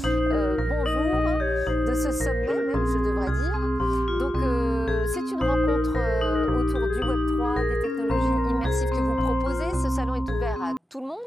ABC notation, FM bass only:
X:1
M:5/4
L:1/8
Q:1/4=111
K:Ebmix
V:1 name="FM bass" clef=bass
B,,,2 B,,,2 B,,,2 B,,,2 B,,, z | B,,,2 C,,2 B,,,2 C,,2 B,,, z | B,,,2 B,,,2 B,,,2 B,,,2 B,,, z | B,,,2 C,,2 B,,,2 C,,2 B,,, z |]